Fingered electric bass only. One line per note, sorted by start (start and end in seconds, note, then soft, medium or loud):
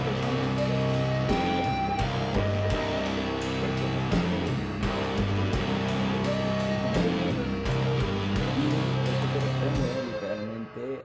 0.00 1.25 C1 loud
1.29 1.62 F1 medium
1.65 1.97 C1 medium
2.00 2.32 C1 medium
2.35 2.68 G1 medium
2.71 4.08 C1 loud
4.13 4.45 F1 medium
4.48 4.81 C1 medium
4.83 5.16 C1 medium
5.18 5.51 G1 medium
5.53 6.90 C1 loud
6.95 7.28 F1 loud
7.32 7.63 C1 medium
7.66 7.99 C1 medium
8.01 8.33 G1 medium
8.36 9.73 C1 loud